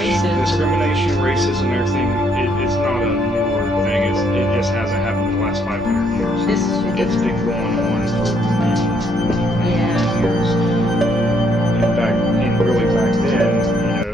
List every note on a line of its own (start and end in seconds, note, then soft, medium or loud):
0.00 6.16 G2 medium
0.00 1.17 G3 medium
0.00 14.03 G3 medium
0.00 1.44 A3 soft
0.00 14.03 D4 medium
0.00 7.99 F4 medium
0.00 0.57 C5 medium
0.00 1.51 C5 medium
0.00 6.23 A5 medium
0.00 8.18 A5 medium
0.53 1.36 A#4 medium
1.27 7.35 D5 medium
1.34 2.11 A4 medium
2.11 4.35 A5 soft
3.77 4.19 A#4 medium
4.16 4.58 C5 medium
4.56 5.34 D5 medium
5.85 7.09 A#3 medium
6.19 14.03 A#2 medium
6.19 10.12 F3 medium
6.19 6.98 A#4 medium
6.19 14.03 G5 medium
6.47 10.37 G3 medium
6.71 14.03 F3 medium
6.71 14.03 C5 medium
6.99 7.84 A#4 medium
7.09 10.30 A#3 medium
7.77 8.64 D5 medium
8.36 10.59 A5 soft
8.60 9.19 F5 medium
9.95 12.17 D5 medium
10.24 11.07 A#4 medium
11.01 11.81 D5 loud
11.82 12.40 D5 medium
12.60 13.45 A#4 medium
13.40 14.03 D5 medium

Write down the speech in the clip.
racism. Discrimination, racism, everything. It, it's not a newer thing. It's it just hasn't happened in the last 500 years. This is ridiculous. It's been going on for many, many, many, Yeah. many years. and back and really back then, you know,